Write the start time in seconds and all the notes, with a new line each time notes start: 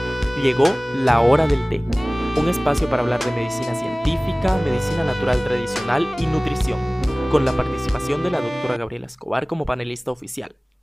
Already playing: B1 B2 B3 D4 F#4 A4 B4
0.23 kick, closed hi-hat
0.65 B4, clap, closed hi-hat
1.07 D2, closed hi-hat
1.11 A4
1.50 A1, kick, closed hi-hat
1.87 A#2 A#3
1.92 A#1 C4 D4, kick, closed hi-hat
1.96 E4 G4 A4
2.36 closed hi-hat
2.78 D4, kick, closed hi-hat
3.21 E4, clap, closed hi-hat
3.62 closed hi-hat
4.05 F#1, kick, closed hi-hat
4.43 G3 D4
4.48 G1 A4 B4 F#5, kick, closed hi-hat
4.54 B4
4.90 closed hi-hat
5.33 kick, closed hi-hat
5.76 G4, clap, closed hi-hat
6.13 F4
6.18 B1 F#4, closed hi-hat
6.61 B1 F#4, kick, closed hi-hat
6.99 C3 C4
7.04 C2 D4 E4 G4, kick, closed hi-hat
7.09 A#4
7.16 B4
7.46 closed hi-hat
7.89 kick, closed hi-hat
8.33 D4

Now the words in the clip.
Llegó la hora del té un espacio para hablar de medicina científica, medicina natural tradicional y nutrición, con la participación de la doctora Gabriela Escobar como panelista oficial.